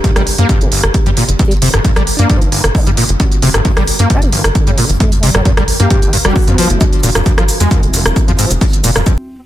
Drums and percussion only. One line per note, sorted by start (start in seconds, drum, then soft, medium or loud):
0.04 kick loud
0.04 closed hi-hat loud
0.16 cross-stick medium
0.16 closed hi-hat medium
0.27 open hi-hat loud
0.38 closed hi-hat medium
0.49 kick loud
0.49 closed hi-hat loud
0.61 closed hi-hat medium
0.72 open hi-hat loud
0.84 cross-stick medium
0.84 closed hi-hat medium
0.94 kick loud
0.94 closed hi-hat loud
1.06 closed hi-hat medium
1.17 open hi-hat loud
1.29 closed hi-hat medium
1.39 kick loud
1.39 closed hi-hat loud
1.51 closed hi-hat medium
1.62 open hi-hat loud
1.74 cross-stick medium
1.74 closed hi-hat medium
1.85 kick loud
1.85 closed hi-hat loud
1.96 cross-stick medium
1.96 closed hi-hat medium
2.07 open hi-hat loud
2.19 closed hi-hat medium
2.30 kick loud
2.30 closed hi-hat loud
2.41 closed hi-hat medium
2.52 open hi-hat loud
2.64 cross-stick medium
2.64 closed hi-hat medium
2.75 kick loud
2.75 open hi-hat medium
2.87 closed hi-hat medium
2.97 open hi-hat loud
3.09 closed hi-hat medium
3.20 kick loud
3.20 closed hi-hat medium
3.32 closed hi-hat medium
3.42 open hi-hat loud
3.54 cross-stick medium
3.54 closed hi-hat medium
3.65 kick loud
3.65 closed hi-hat medium
3.77 cross-stick medium
3.77 closed hi-hat medium
3.87 open hi-hat loud
3.99 closed hi-hat medium
4.10 kick loud
4.10 closed hi-hat loud
4.22 closed hi-hat soft
4.32 open hi-hat loud
4.44 cross-stick medium
4.44 closed hi-hat medium
4.55 kick loud
4.55 closed hi-hat loud
4.67 closed hi-hat medium
4.78 open hi-hat loud
4.89 closed hi-hat medium
5.00 kick loud
5.00 closed hi-hat medium
5.12 closed hi-hat medium
5.23 open hi-hat loud
5.35 cross-stick medium
5.35 closed hi-hat medium
5.45 kick loud
5.45 closed hi-hat medium
5.57 cross-stick medium
5.57 closed hi-hat soft
5.68 open hi-hat loud
5.80 closed hi-hat medium
5.90 kick loud
5.90 closed hi-hat loud
6.02 closed hi-hat soft
6.13 open hi-hat loud
6.25 cross-stick loud
6.25 closed hi-hat medium
6.36 kick loud
6.36 open hi-hat medium
6.47 closed hi-hat soft
6.58 open hi-hat loud
6.70 closed hi-hat medium
6.81 kick loud
6.81 closed hi-hat medium
6.81 shaker soft
6.93 closed hi-hat soft
7.03 open hi-hat loud
7.03 shaker medium
7.15 cross-stick medium
7.15 closed hi-hat soft
7.15 shaker soft
7.26 kick loud
7.26 closed hi-hat medium
7.26 shaker soft
7.38 cross-stick loud
7.38 closed hi-hat soft
7.49 open hi-hat loud
7.49 shaker medium
7.60 closed hi-hat medium
7.60 shaker soft
7.71 kick loud
7.71 closed hi-hat medium
7.71 shaker soft
7.83 closed hi-hat soft
7.94 open hi-hat loud
7.94 shaker medium
8.06 cross-stick loud
8.06 closed hi-hat medium
8.06 shaker soft
8.16 kick loud
8.16 closed hi-hat medium
8.16 shaker soft
8.28 closed hi-hat medium
8.39 open hi-hat loud
8.39 shaker medium
8.51 closed hi-hat soft
8.51 shaker soft
8.61 kick loud
8.61 closed hi-hat medium
8.61 shaker soft
8.73 closed hi-hat soft
8.84 open hi-hat loud
8.84 shaker medium
8.96 cross-stick medium
8.96 closed hi-hat soft
8.96 shaker soft
9.06 kick loud
9.06 closed hi-hat medium
9.06 shaker soft